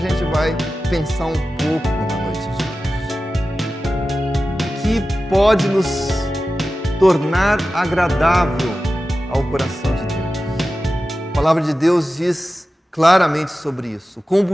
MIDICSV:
0, 0, Header, 1, 5, 480
1, 0, Start_track
1, 0, Key_signature, 3, "major"
1, 0, Tempo, 500000
1, 92, Time_signature, 4, 2, 24, 8
1, 10978, End_track
2, 0, Start_track
2, 0, Title_t, "Tine electric piano"
2, 0, Program_c, 0, 4
2, 0, Control_c, 0, 64, 127
2, 0, Note_on_c, 0, 61, 71
2, 0, Note_on_c, 0, 66, 64
2, 0, Note_on_c, 0, 69, 66
2, 0, Note_on_c, 0, 76, 74
2, 81, Note_on_c, 0, 59, 68
2, 89, Note_off_c, 0, 66, 0
2, 89, Note_on_c, 0, 66, 65
2, 97, Note_off_c, 0, 69, 0
2, 97, Note_on_c, 0, 69, 67
2, 105, Note_on_c, 0, 74, 77
2, 106, Control_c, 0, 64, 0
2, 107, Note_off_c, 0, 76, 0
2, 114, Note_off_c, 0, 61, 0
2, 258, Control_c, 0, 64, 127
2, 1532, Note_on_c, 0, 78, 66
2, 1733, Note_off_c, 0, 59, 0
2, 1737, Note_off_c, 0, 66, 0
2, 1741, Note_off_c, 0, 69, 0
2, 1745, Note_off_c, 0, 74, 0
2, 1755, Note_off_c, 0, 78, 0
2, 1762, Note_on_c, 0, 61, 68
2, 1771, Note_on_c, 0, 66, 63
2, 1774, Note_on_c, 0, 45, 66
2, 1774, Note_on_c, 0, 81, 69
2, 1778, Note_on_c, 0, 69, 65
2, 1783, Control_c, 0, 64, 0
2, 1786, Note_on_c, 0, 76, 78
2, 1939, Control_c, 0, 64, 127
2, 1996, Note_off_c, 0, 81, 0
2, 2454, Note_off_c, 0, 45, 0
2, 2943, Note_off_c, 0, 61, 0
2, 2948, Note_off_c, 0, 66, 0
2, 2951, Note_off_c, 0, 69, 0
2, 2955, Note_off_c, 0, 76, 0
2, 2968, Note_on_c, 0, 61, 52
2, 2972, Note_on_c, 0, 66, 49
2, 2975, Note_on_c, 0, 69, 48
2, 2979, Note_on_c, 0, 76, 61
2, 3672, Note_off_c, 0, 61, 0
2, 3683, Note_on_c, 0, 61, 70
2, 3692, Note_off_c, 0, 66, 0
2, 3692, Note_on_c, 0, 65, 65
2, 3694, Note_off_c, 0, 69, 0
2, 3695, Note_on_c, 0, 49, 67
2, 3696, Note_off_c, 0, 76, 0
2, 3699, Note_on_c, 0, 68, 62
2, 3705, Control_c, 0, 64, 0
2, 3707, Note_on_c, 0, 77, 78
2, 3898, Control_c, 0, 64, 127
2, 4375, Note_off_c, 0, 49, 0
2, 5569, Note_off_c, 0, 61, 0
2, 5574, Note_off_c, 0, 65, 0
2, 5577, Note_off_c, 0, 68, 0
2, 5581, Note_off_c, 0, 77, 0
2, 5607, Note_on_c, 0, 61, 55
2, 5610, Note_on_c, 0, 65, 48
2, 5613, Note_on_c, 0, 68, 45
2, 5617, Note_on_c, 0, 77, 56
2, 5826, Note_off_c, 0, 61, 0
2, 5838, Note_on_c, 0, 61, 68
2, 5846, Note_on_c, 0, 66, 62
2, 5851, Note_off_c, 0, 65, 0
2, 5852, Note_off_c, 0, 68, 0
2, 5853, Note_on_c, 0, 69, 63
2, 5855, Note_off_c, 0, 77, 0
2, 5861, Note_on_c, 0, 76, 77
2, 5864, Control_c, 0, 64, 0
2, 6043, Control_c, 0, 64, 127
2, 7727, Note_off_c, 0, 61, 0
2, 7730, Note_off_c, 0, 66, 0
2, 7734, Note_off_c, 0, 69, 0
2, 7738, Note_off_c, 0, 76, 0
2, 7760, Note_on_c, 0, 59, 70
2, 7767, Note_on_c, 0, 66, 65
2, 7775, Note_on_c, 0, 69, 62
2, 7783, Control_c, 0, 64, 0
2, 7783, Note_on_c, 0, 74, 82
2, 7975, Control_c, 0, 64, 127
2, 9412, Note_off_c, 0, 59, 0
2, 9416, Note_off_c, 0, 66, 0
2, 9420, Note_off_c, 0, 69, 0
2, 9424, Note_off_c, 0, 74, 0
2, 9442, Note_on_c, 0, 61, 69
2, 9449, Note_on_c, 0, 66, 64
2, 9454, Note_on_c, 0, 45, 73
2, 9457, Note_on_c, 0, 69, 68
2, 9464, Note_on_c, 0, 74, 63
2, 9466, Control_c, 0, 64, 0
2, 9516, Note_off_c, 0, 74, 0
2, 9523, Note_on_c, 0, 76, 74
2, 9605, Control_c, 0, 64, 127
2, 10135, Note_off_c, 0, 45, 0
2, 10978, Note_off_c, 0, 61, 0
2, 10978, Note_off_c, 0, 66, 0
2, 10978, Note_off_c, 0, 69, 0
2, 10978, Note_off_c, 0, 76, 0
2, 10978, End_track
3, 0, Start_track
3, 0, Title_t, "Clean electric guitar"
3, 0, Program_c, 1, 27
3, 0, Note_on_c, 1, 61, 58
3, 0, Note_on_c, 1, 64, 60
3, 94, Note_on_c, 1, 54, 73
3, 99, Note_on_c, 1, 69, 62
3, 140, Note_off_c, 1, 61, 0
3, 140, Note_off_c, 1, 64, 0
3, 334, Note_on_c, 1, 59, 54
3, 573, Note_on_c, 1, 66, 58
3, 809, Note_off_c, 1, 69, 0
3, 813, Note_on_c, 1, 69, 67
3, 1051, Note_off_c, 1, 66, 0
3, 1054, Note_on_c, 1, 66, 58
3, 1281, Note_off_c, 1, 59, 0
3, 1292, Note_on_c, 1, 59, 61
3, 1529, Note_off_c, 1, 66, 0
3, 1533, Note_on_c, 1, 66, 61
3, 1769, Note_off_c, 1, 54, 0
3, 1773, Note_on_c, 1, 54, 67
3, 1820, Note_off_c, 1, 59, 0
3, 1821, Note_off_c, 1, 66, 0
3, 1821, Note_off_c, 1, 69, 0
3, 2001, Note_off_c, 1, 54, 0
3, 2012, Note_on_c, 1, 54, 77
3, 2018, Note_on_c, 1, 69, 63
3, 2252, Note_on_c, 1, 61, 52
3, 2491, Note_on_c, 1, 62, 57
3, 2612, Note_off_c, 1, 62, 0
3, 2612, Note_on_c, 1, 64, 55
3, 2721, Note_off_c, 1, 69, 0
3, 2733, Note_on_c, 1, 69, 65
3, 2961, Note_off_c, 1, 64, 0
3, 2972, Note_on_c, 1, 64, 57
3, 3210, Note_off_c, 1, 61, 0
3, 3213, Note_on_c, 1, 61, 60
3, 3440, Note_off_c, 1, 64, 0
3, 3452, Note_on_c, 1, 64, 60
3, 3688, Note_off_c, 1, 54, 0
3, 3692, Note_on_c, 1, 56, 73
3, 3740, Note_off_c, 1, 64, 0
3, 3740, Note_off_c, 1, 69, 0
3, 3920, Note_off_c, 1, 56, 0
3, 3932, Note_on_c, 1, 56, 78
3, 3937, Note_on_c, 1, 68, 64
3, 4167, Note_off_c, 1, 61, 0
3, 4171, Note_on_c, 1, 61, 56
3, 4413, Note_on_c, 1, 65, 57
3, 4641, Note_off_c, 1, 68, 0
3, 4653, Note_on_c, 1, 68, 62
3, 4880, Note_off_c, 1, 65, 0
3, 4891, Note_on_c, 1, 65, 56
3, 5129, Note_off_c, 1, 61, 0
3, 5133, Note_on_c, 1, 61, 57
3, 5361, Note_off_c, 1, 65, 0
3, 5373, Note_on_c, 1, 65, 59
3, 5598, Note_off_c, 1, 68, 0
3, 5609, Note_on_c, 1, 68, 57
3, 5847, Note_off_c, 1, 61, 0
3, 5851, Note_off_c, 1, 68, 0
3, 5851, Note_on_c, 1, 61, 78
3, 5852, Note_off_c, 1, 56, 0
3, 5857, Note_on_c, 1, 69, 62
3, 5900, Note_off_c, 1, 65, 0
3, 6078, Note_off_c, 1, 61, 0
3, 6090, Note_on_c, 1, 61, 54
3, 6329, Note_on_c, 1, 64, 54
3, 6566, Note_off_c, 1, 69, 0
3, 6570, Note_on_c, 1, 69, 63
3, 6809, Note_off_c, 1, 64, 0
3, 6813, Note_on_c, 1, 62, 57
3, 6932, Note_off_c, 1, 62, 0
3, 6932, Note_on_c, 1, 64, 47
3, 7039, Note_off_c, 1, 61, 0
3, 7050, Note_on_c, 1, 61, 58
3, 7280, Note_off_c, 1, 64, 0
3, 7291, Note_on_c, 1, 64, 60
3, 7529, Note_off_c, 1, 69, 0
3, 7532, Note_on_c, 1, 69, 57
3, 7770, Note_on_c, 1, 54, 77
3, 7772, Note_off_c, 1, 69, 0
3, 7776, Note_on_c, 1, 69, 65
3, 7819, Note_off_c, 1, 61, 0
3, 7820, Note_off_c, 1, 64, 0
3, 8010, Note_on_c, 1, 59, 54
3, 8252, Note_on_c, 1, 64, 55
3, 8371, Note_off_c, 1, 64, 0
3, 8371, Note_on_c, 1, 66, 56
3, 8485, Note_off_c, 1, 69, 0
3, 8489, Note_on_c, 1, 69, 66
3, 8717, Note_off_c, 1, 66, 0
3, 8729, Note_on_c, 1, 66, 58
3, 8960, Note_off_c, 1, 59, 0
3, 8971, Note_on_c, 1, 59, 59
3, 9207, Note_off_c, 1, 66, 0
3, 9210, Note_on_c, 1, 66, 60
3, 9447, Note_off_c, 1, 54, 0
3, 9451, Note_on_c, 1, 54, 67
3, 9499, Note_off_c, 1, 66, 0
3, 9499, Note_off_c, 1, 69, 0
3, 9500, Note_off_c, 1, 59, 0
3, 9680, Note_off_c, 1, 54, 0
3, 9692, Note_on_c, 1, 54, 78
3, 9698, Note_on_c, 1, 69, 64
3, 9932, Note_on_c, 1, 61, 54
3, 10171, Note_on_c, 1, 64, 57
3, 10398, Note_off_c, 1, 69, 0
3, 10410, Note_on_c, 1, 69, 64
3, 10641, Note_off_c, 1, 64, 0
3, 10652, Note_on_c, 1, 64, 54
3, 10880, Note_off_c, 1, 61, 0
3, 10892, Note_on_c, 1, 61, 57
3, 10978, Note_off_c, 1, 54, 0
3, 10978, Note_off_c, 1, 61, 0
3, 10978, Note_off_c, 1, 64, 0
3, 10978, Note_off_c, 1, 69, 0
3, 10978, End_track
4, 0, Start_track
4, 0, Title_t, "Fingered electric bass"
4, 0, Program_c, 2, 33
4, 92, Note_on_c, 2, 30, 97
4, 362, Note_off_c, 2, 30, 0
4, 452, Note_on_c, 2, 33, 84
4, 632, Note_off_c, 2, 33, 0
4, 812, Note_on_c, 2, 33, 79
4, 992, Note_off_c, 2, 33, 0
4, 1293, Note_on_c, 2, 30, 86
4, 1473, Note_off_c, 2, 30, 0
4, 1530, Note_on_c, 2, 42, 92
4, 1621, Note_off_c, 2, 42, 0
4, 1771, Note_on_c, 2, 33, 89
4, 1862, Note_off_c, 2, 33, 0
4, 1892, Note_on_c, 2, 32, 83
4, 1982, Note_off_c, 2, 32, 0
4, 2013, Note_on_c, 2, 33, 87
4, 2282, Note_off_c, 2, 33, 0
4, 2373, Note_on_c, 2, 35, 78
4, 2552, Note_off_c, 2, 35, 0
4, 2732, Note_on_c, 2, 35, 79
4, 2912, Note_off_c, 2, 35, 0
4, 3214, Note_on_c, 2, 33, 82
4, 3393, Note_off_c, 2, 33, 0
4, 3453, Note_on_c, 2, 45, 91
4, 3542, Note_off_c, 2, 45, 0
4, 3692, Note_on_c, 2, 37, 88
4, 3782, Note_off_c, 2, 37, 0
4, 3812, Note_on_c, 2, 35, 81
4, 3902, Note_off_c, 2, 35, 0
4, 3932, Note_on_c, 2, 37, 95
4, 4202, Note_off_c, 2, 37, 0
4, 4291, Note_on_c, 2, 41, 82
4, 4472, Note_off_c, 2, 41, 0
4, 4651, Note_on_c, 2, 41, 74
4, 4832, Note_off_c, 2, 41, 0
4, 5132, Note_on_c, 2, 37, 83
4, 5312, Note_off_c, 2, 37, 0
4, 5371, Note_on_c, 2, 49, 94
4, 5461, Note_off_c, 2, 49, 0
4, 5611, Note_on_c, 2, 37, 81
4, 5702, Note_off_c, 2, 37, 0
4, 5732, Note_on_c, 2, 29, 84
4, 5822, Note_off_c, 2, 29, 0
4, 5852, Note_on_c, 2, 30, 89
4, 6122, Note_off_c, 2, 30, 0
4, 6212, Note_on_c, 2, 33, 84
4, 6392, Note_off_c, 2, 33, 0
4, 6572, Note_on_c, 2, 33, 79
4, 6752, Note_off_c, 2, 33, 0
4, 7054, Note_on_c, 2, 30, 77
4, 7233, Note_off_c, 2, 30, 0
4, 7292, Note_on_c, 2, 42, 90
4, 7382, Note_off_c, 2, 42, 0
4, 7533, Note_on_c, 2, 30, 86
4, 7623, Note_off_c, 2, 30, 0
4, 7652, Note_on_c, 2, 28, 78
4, 7742, Note_off_c, 2, 28, 0
4, 7773, Note_on_c, 2, 30, 94
4, 8043, Note_off_c, 2, 30, 0
4, 8132, Note_on_c, 2, 33, 81
4, 8312, Note_off_c, 2, 33, 0
4, 8492, Note_on_c, 2, 33, 78
4, 8672, Note_off_c, 2, 33, 0
4, 8973, Note_on_c, 2, 30, 88
4, 9153, Note_off_c, 2, 30, 0
4, 9211, Note_on_c, 2, 42, 89
4, 9301, Note_off_c, 2, 42, 0
4, 9452, Note_on_c, 2, 33, 95
4, 9542, Note_off_c, 2, 33, 0
4, 9571, Note_on_c, 2, 32, 78
4, 9661, Note_off_c, 2, 32, 0
4, 9692, Note_on_c, 2, 33, 88
4, 9962, Note_off_c, 2, 33, 0
4, 10051, Note_on_c, 2, 35, 76
4, 10231, Note_off_c, 2, 35, 0
4, 10411, Note_on_c, 2, 35, 79
4, 10591, Note_off_c, 2, 35, 0
4, 10893, Note_on_c, 2, 33, 79
4, 10978, Note_off_c, 2, 33, 0
4, 10978, End_track
5, 0, Start_track
5, 0, Title_t, "Drums"
5, 90, Note_on_c, 9, 42, 80
5, 92, Note_on_c, 9, 36, 100
5, 186, Note_off_c, 9, 42, 0
5, 188, Note_off_c, 9, 36, 0
5, 330, Note_on_c, 9, 42, 81
5, 333, Note_on_c, 9, 36, 93
5, 426, Note_off_c, 9, 42, 0
5, 429, Note_off_c, 9, 36, 0
5, 571, Note_on_c, 9, 38, 105
5, 573, Note_on_c, 9, 42, 83
5, 667, Note_off_c, 9, 38, 0
5, 669, Note_off_c, 9, 42, 0
5, 811, Note_on_c, 9, 36, 85
5, 813, Note_on_c, 9, 42, 69
5, 907, Note_off_c, 9, 36, 0
5, 909, Note_off_c, 9, 42, 0
5, 1051, Note_on_c, 9, 36, 81
5, 1052, Note_on_c, 9, 42, 85
5, 1147, Note_off_c, 9, 36, 0
5, 1148, Note_off_c, 9, 42, 0
5, 1292, Note_on_c, 9, 42, 62
5, 1293, Note_on_c, 9, 36, 77
5, 1388, Note_off_c, 9, 42, 0
5, 1389, Note_off_c, 9, 36, 0
5, 1529, Note_on_c, 9, 38, 95
5, 1531, Note_on_c, 9, 42, 86
5, 1625, Note_off_c, 9, 38, 0
5, 1627, Note_off_c, 9, 42, 0
5, 1770, Note_on_c, 9, 42, 67
5, 1772, Note_on_c, 9, 36, 94
5, 1866, Note_off_c, 9, 42, 0
5, 1868, Note_off_c, 9, 36, 0
5, 2011, Note_on_c, 9, 42, 77
5, 2107, Note_off_c, 9, 42, 0
5, 2251, Note_on_c, 9, 42, 75
5, 2347, Note_off_c, 9, 42, 0
5, 2492, Note_on_c, 9, 38, 107
5, 2493, Note_on_c, 9, 42, 82
5, 2588, Note_off_c, 9, 38, 0
5, 2589, Note_off_c, 9, 42, 0
5, 2731, Note_on_c, 9, 36, 79
5, 2733, Note_on_c, 9, 42, 68
5, 2827, Note_off_c, 9, 36, 0
5, 2829, Note_off_c, 9, 42, 0
5, 2973, Note_on_c, 9, 42, 89
5, 3069, Note_off_c, 9, 42, 0
5, 3213, Note_on_c, 9, 36, 82
5, 3213, Note_on_c, 9, 42, 60
5, 3309, Note_off_c, 9, 36, 0
5, 3309, Note_off_c, 9, 42, 0
5, 3448, Note_on_c, 9, 38, 91
5, 3450, Note_on_c, 9, 42, 85
5, 3544, Note_off_c, 9, 38, 0
5, 3546, Note_off_c, 9, 42, 0
5, 3691, Note_on_c, 9, 42, 66
5, 3692, Note_on_c, 9, 36, 93
5, 3787, Note_off_c, 9, 42, 0
5, 3788, Note_off_c, 9, 36, 0
5, 3930, Note_on_c, 9, 42, 82
5, 4026, Note_off_c, 9, 42, 0
5, 4171, Note_on_c, 9, 42, 74
5, 4173, Note_on_c, 9, 36, 97
5, 4267, Note_off_c, 9, 42, 0
5, 4269, Note_off_c, 9, 36, 0
5, 4412, Note_on_c, 9, 38, 104
5, 4414, Note_on_c, 9, 42, 85
5, 4508, Note_off_c, 9, 38, 0
5, 4510, Note_off_c, 9, 42, 0
5, 4651, Note_on_c, 9, 36, 84
5, 4654, Note_on_c, 9, 42, 64
5, 4747, Note_off_c, 9, 36, 0
5, 4750, Note_off_c, 9, 42, 0
5, 4773, Note_on_c, 9, 42, 42
5, 4869, Note_off_c, 9, 42, 0
5, 4892, Note_on_c, 9, 36, 77
5, 4893, Note_on_c, 9, 42, 83
5, 4988, Note_off_c, 9, 36, 0
5, 4989, Note_off_c, 9, 42, 0
5, 5133, Note_on_c, 9, 36, 82
5, 5133, Note_on_c, 9, 42, 61
5, 5229, Note_off_c, 9, 36, 0
5, 5229, Note_off_c, 9, 42, 0
5, 5370, Note_on_c, 9, 38, 91
5, 5372, Note_on_c, 9, 42, 87
5, 5466, Note_off_c, 9, 38, 0
5, 5468, Note_off_c, 9, 42, 0
5, 5613, Note_on_c, 9, 42, 71
5, 5709, Note_off_c, 9, 42, 0
5, 5732, Note_on_c, 9, 42, 49
5, 5828, Note_off_c, 9, 42, 0
5, 5851, Note_on_c, 9, 42, 78
5, 5852, Note_on_c, 9, 36, 104
5, 5947, Note_off_c, 9, 42, 0
5, 5948, Note_off_c, 9, 36, 0
5, 6092, Note_on_c, 9, 42, 79
5, 6188, Note_off_c, 9, 42, 0
5, 6332, Note_on_c, 9, 38, 113
5, 6334, Note_on_c, 9, 42, 88
5, 6428, Note_off_c, 9, 38, 0
5, 6430, Note_off_c, 9, 42, 0
5, 6572, Note_on_c, 9, 36, 80
5, 6574, Note_on_c, 9, 42, 68
5, 6668, Note_off_c, 9, 36, 0
5, 6670, Note_off_c, 9, 42, 0
5, 6812, Note_on_c, 9, 42, 85
5, 6908, Note_off_c, 9, 42, 0
5, 7053, Note_on_c, 9, 36, 79
5, 7055, Note_on_c, 9, 42, 62
5, 7149, Note_off_c, 9, 36, 0
5, 7151, Note_off_c, 9, 42, 0
5, 7289, Note_on_c, 9, 38, 98
5, 7291, Note_on_c, 9, 42, 86
5, 7385, Note_off_c, 9, 38, 0
5, 7387, Note_off_c, 9, 42, 0
5, 7532, Note_on_c, 9, 42, 69
5, 7628, Note_off_c, 9, 42, 0
5, 7772, Note_on_c, 9, 42, 77
5, 7773, Note_on_c, 9, 36, 109
5, 7868, Note_off_c, 9, 42, 0
5, 7869, Note_off_c, 9, 36, 0
5, 8012, Note_on_c, 9, 42, 80
5, 8014, Note_on_c, 9, 36, 97
5, 8108, Note_off_c, 9, 42, 0
5, 8110, Note_off_c, 9, 36, 0
5, 8251, Note_on_c, 9, 38, 106
5, 8253, Note_on_c, 9, 42, 90
5, 8347, Note_off_c, 9, 38, 0
5, 8349, Note_off_c, 9, 42, 0
5, 8492, Note_on_c, 9, 36, 80
5, 8494, Note_on_c, 9, 42, 70
5, 8588, Note_off_c, 9, 36, 0
5, 8590, Note_off_c, 9, 42, 0
5, 8731, Note_on_c, 9, 36, 84
5, 8733, Note_on_c, 9, 42, 80
5, 8827, Note_off_c, 9, 36, 0
5, 8829, Note_off_c, 9, 42, 0
5, 8973, Note_on_c, 9, 36, 83
5, 8974, Note_on_c, 9, 42, 58
5, 9069, Note_off_c, 9, 36, 0
5, 9070, Note_off_c, 9, 42, 0
5, 9209, Note_on_c, 9, 38, 92
5, 9211, Note_on_c, 9, 42, 86
5, 9305, Note_off_c, 9, 38, 0
5, 9307, Note_off_c, 9, 42, 0
5, 9452, Note_on_c, 9, 36, 95
5, 9453, Note_on_c, 9, 42, 69
5, 9548, Note_off_c, 9, 36, 0
5, 9549, Note_off_c, 9, 42, 0
5, 9691, Note_on_c, 9, 42, 82
5, 9787, Note_off_c, 9, 42, 0
5, 9931, Note_on_c, 9, 42, 78
5, 10027, Note_off_c, 9, 42, 0
5, 10171, Note_on_c, 9, 38, 104
5, 10173, Note_on_c, 9, 42, 83
5, 10267, Note_off_c, 9, 38, 0
5, 10269, Note_off_c, 9, 42, 0
5, 10411, Note_on_c, 9, 36, 84
5, 10413, Note_on_c, 9, 42, 67
5, 10507, Note_off_c, 9, 36, 0
5, 10509, Note_off_c, 9, 42, 0
5, 10652, Note_on_c, 9, 42, 88
5, 10748, Note_off_c, 9, 42, 0
5, 10893, Note_on_c, 9, 36, 80
5, 10894, Note_on_c, 9, 42, 61
5, 10978, Note_off_c, 9, 36, 0
5, 10978, Note_off_c, 9, 42, 0
5, 10978, End_track
0, 0, End_of_file